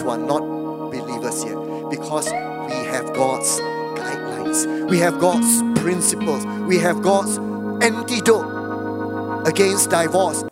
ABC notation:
X:1
M:12/8
L:1/8
Q:3/8=46
K:Ab
V:1 name="Clean electric guitar"
E4 z _g e d B _G E D | B, A, A,4 z6 |]
V:2 name="Tonewheel organ"
[E,G,B,DE]12 | [A,,B,CE_G]12 |]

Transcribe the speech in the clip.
who are not believers yet because we have God's guidelines, we have God's principles, we have God's antidote against divorce,